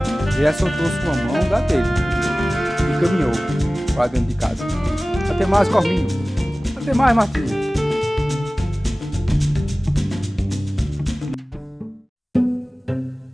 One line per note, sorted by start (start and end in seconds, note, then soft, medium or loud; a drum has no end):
0.00 0.21 C4 medium
0.04 0.22 A#3 medium
0.04 0.22 D4 medium
0.04 0.22 F4 medium
0.04 snare medium
0.04 closed hi-hat medium
0.04 shekere medium
0.19 0.45 G1 medium
0.19 0.34 G3 medium
0.19 snare soft
0.19 closed hi-hat soft
0.19 shekere soft
0.26 0.60 D4 loud
0.31 snare soft
0.31 closed hi-hat medium
0.31 shekere loud
0.46 0.59 D4 soft
0.46 0.59 F4 medium
0.46 snare soft
0.46 closed hi-hat soft
0.46 shekere soft
0.58 0.99 D2 medium
0.58 0.74 F3 medium
0.58 0.77 A#3 medium
0.58 0.77 D4 medium
0.58 0.77 F4 medium
0.58 kick medium
0.58 open hi-hat medium
0.58 shekere medium
0.65 1.28 D4 loud
0.73 shekere soft
0.77 snare soft
0.85 1.01 G3 medium
0.85 closed hi-hat medium
0.85 shekere medium
0.90 snare soft
1.00 1.27 C2 medium
1.00 1.13 D4 medium
1.00 1.14 F4 medium
1.00 closed hi-hat soft
1.00 shekere soft
1.04 snare soft
1.13 1.32 A#3 medium
1.13 1.32 D4 medium
1.13 1.32 F4 medium
1.13 closed hi-hat soft
1.13 shekere medium
1.17 snare soft
1.28 1.44 G3 medium
1.28 snare soft
1.28 shekere soft
1.34 1.77 D#4 loud
1.41 1.81 F1 medium
1.41 kick medium
1.41 snare soft
1.41 closed hi-hat medium
1.41 shekere medium
1.55 1.69 F4 medium
1.55 closed hi-hat soft
1.55 shekere soft
1.69 1.84 F3 medium
1.69 1.87 A#3 medium
1.69 1.87 D4 medium
1.69 1.87 F4 medium
1.69 kick medium
1.69 closed hi-hat soft
1.69 shekere medium
1.75 3.65 F4 loud
1.84 1.96 C2 loud
1.84 closed hi-hat soft
1.84 shekere soft
1.96 2.36 D2 loud
1.96 2.11 F3 medium
1.96 2.11 A3 medium
1.96 2.11 C4 medium
1.96 2.09 F4 medium
1.96 kick medium
1.96 closed hi-hat medium
1.96 shekere loud
2.10 2.23 C4 soft
2.10 kick medium
2.10 snare soft
2.10 closed hi-hat soft
2.10 shekere soft
2.19 2.27 A3 medium
2.19 shekere medium
2.24 2.54 G3 loud
2.24 2.41 A3 medium
2.24 2.42 C4 medium
2.24 2.42 F4 medium
2.24 snare medium
2.24 closed hi-hat soft
2.38 2.51 D2 medium
2.38 2.53 G3 medium
2.38 snare soft
2.38 closed hi-hat soft
2.38 shekere soft
2.50 3.06 A3 loud
2.50 snare soft
2.50 closed hi-hat medium
2.50 shekere medium
2.65 2.78 C4 medium
2.65 2.78 F4 medium
2.65 muted fingered electric bass stroke soft
2.65 shekere soft
2.69 snare soft
2.77 3.05 D3 loud
2.77 2.94 F3 medium
2.77 2.96 A3 medium
2.77 2.97 C4 medium
2.77 2.97 F4 medium
2.77 kick medium
2.77 open hi-hat medium
2.77 shekere medium
2.93 shekere soft
3.05 3.21 G3 medium
3.05 3.32 A3 loud
3.05 closed hi-hat medium
3.05 shekere loud
3.20 3.33 C2 medium
3.20 3.31 C4 soft
3.20 3.31 F4 medium
3.20 shekere soft
3.32 3.51 A3 medium
3.32 3.47 A3 medium
3.32 3.51 C4 medium
3.32 3.51 F4 medium
3.32 muted fingered electric bass stroke soft
3.32 snare soft
3.32 closed hi-hat medium
3.32 shekere medium
3.48 3.74 D3 loud
3.48 3.64 G3 medium
3.48 snare soft
3.48 closed hi-hat soft
3.48 shekere soft
3.60 4.14 F3 medium
3.60 kick medium
3.60 closed hi-hat medium
3.60 shekere loud
3.75 3.87 C4 medium
3.75 3.87 F4 medium
3.75 snare soft
3.75 closed hi-hat soft
3.75 shekere soft
3.87 4.03 D2 medium
3.87 4.04 F3 medium
3.87 4.06 A3 medium
3.87 4.06 C4 medium
3.87 4.07 F4 medium
3.87 kick medium
3.87 closed hi-hat medium
3.87 shekere medium
4.03 muted fingered electric bass stroke soft
4.03 closed hi-hat soft
4.03 shekere soft
4.15 4.56 G1 medium
4.15 4.31 F3 medium
4.15 kick medium
4.15 closed hi-hat medium
4.15 shekere medium
4.30 closed hi-hat soft
4.30 shekere soft
4.41 kick medium
4.41 snare medium
4.41 closed hi-hat medium
4.41 shekere medium
4.57 4.66 D3 medium
4.57 4.75 D#4 medium
4.57 snare soft
4.57 closed hi-hat soft
4.57 shekere soft
4.69 4.97 F1 medium
4.69 4.86 F3 medium
4.69 snare soft
4.69 closed hi-hat medium
4.69 shekere medium
4.73 4.90 D4 medium
4.84 kick medium
4.84 snare medium
4.84 shekere soft
4.88 5.03 D#4 medium
4.97 snare soft
4.97 closed hi-hat medium
4.97 shekere medium
5.02 5.17 F4 medium
5.14 5.51 F1 medium
5.14 5.29 G3 medium
5.14 5.31 G4 medium
5.14 kick medium
5.14 closed hi-hat soft
5.14 shekere soft
5.25 closed hi-hat medium
5.25 shekere medium
5.30 5.46 F4 medium
5.41 5.58 G4 medium
5.41 snare soft
5.41 shekere soft
5.54 5.94 G2 medium
5.54 5.73 A4 medium
5.54 kick medium
5.54 snare medium
5.54 closed hi-hat soft
5.54 shekere medium
5.69 5.85 F3 medium
5.69 5.84 C5 medium
5.69 snare medium
5.69 closed hi-hat soft
5.69 shekere soft
5.81 6.01 A#4 loud
5.81 closed hi-hat medium
5.81 shekere medium
5.97 6.34 G2 medium
5.97 kick medium
5.97 closed hi-hat soft
5.97 shekere soft
6.09 6.25 C3 medium
6.09 open hi-hat medium
6.09 shekere medium
6.25 snare soft
6.25 shekere soft
6.37 6.63 D2 medium
6.37 6.52 F3 medium
6.37 kick medium
6.37 snare soft
6.37 closed hi-hat medium
6.37 shekere medium
6.52 closed hi-hat soft
6.52 shekere soft
6.64 kick medium
6.64 snare medium
6.64 closed hi-hat soft
6.64 shekere medium
6.80 6.87 D3 medium
6.80 snare soft
6.80 closed hi-hat soft
6.80 shekere soft
6.92 7.35 D2 loud
6.92 7.07 A3 medium
6.92 closed hi-hat medium
6.92 shekere medium
7.07 kick medium
7.07 snare medium
7.07 shekere soft
7.19 snare soft
7.19 open hi-hat medium
7.19 shekere medium
7.35 7.72 D3 medium
7.35 7.50 G3 medium
7.35 kick medium
7.35 shekere soft
7.46 closed hi-hat medium
7.46 shekere medium
7.50 7.75 G4 medium
7.62 closed hi-hat soft
7.62 shekere soft
7.74 7.89 D3 medium
7.74 8.55 A4 loud
7.74 kick medium
7.74 snare medium
7.74 closed hi-hat soft
7.74 shekere medium
7.89 snare medium
7.89 closed hi-hat soft
7.89 shekere soft
8.01 muted fingered electric bass stroke soft
8.01 closed hi-hat medium
8.01 shekere medium
8.17 8.43 D3 medium
8.17 kick medium
8.17 closed hi-hat soft
8.17 shekere soft
8.29 8.45 C3 medium
8.29 closed hi-hat medium
8.29 shekere medium
8.45 closed hi-hat soft
8.45 shekere soft
8.57 8.97 G1 medium
8.57 8.73 F3 medium
8.57 kick medium
8.57 snare soft
8.57 closed hi-hat medium
8.57 shekere medium
8.73 closed hi-hat soft
8.73 shekere soft
8.84 kick medium
8.84 snare medium
8.84 closed hi-hat medium
8.84 shekere medium
9.00 9.08 D3 medium
9.00 snare soft
9.00 closed hi-hat soft
9.00 shekere soft
9.12 9.39 F1 medium
9.12 9.29 F3 medium
9.12 closed hi-hat medium
9.12 shekere medium
9.28 kick medium
9.28 snare medium
9.28 shekere soft
9.41 snare soft
9.41 closed hi-hat medium
9.41 shekere medium
9.55 9.93 F1 medium
9.55 9.70 G3 medium
9.55 kick medium
9.55 closed hi-hat soft
9.55 shekere soft
9.68 closed hi-hat medium
9.68 shekere medium
9.84 shekere soft
9.96 10.35 G2 medium
9.96 kick medium
9.96 snare medium
9.96 closed hi-hat soft
9.96 shekere medium
10.10 10.26 F3 medium
10.10 snare medium
10.10 closed hi-hat soft
10.10 shekere soft
10.23 closed hi-hat medium
10.23 shekere loud
10.38 10.76 G2 medium
10.38 kick medium
10.38 closed hi-hat soft
10.38 shekere soft
10.51 10.66 C3 medium
10.51 open hi-hat medium
10.51 shekere medium
10.67 shekere soft
10.78 11.04 D2 medium
10.78 muted clean electric guitar stroke medium
10.78 kick medium
10.78 snare soft
10.78 closed hi-hat medium
10.78 shekere medium
10.92 closed hi-hat soft
10.92 shekere soft
11.06 kick medium
11.06 snare medium
11.06 closed hi-hat medium
11.06 shekere medium
11.21 11.28 D3 medium
11.21 closed hi-hat soft
11.21 shekere soft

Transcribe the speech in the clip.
Ele soltou sua mão da dele e caminhou para dentro de casa. Até mais, Corminho. Até mais, Martinha.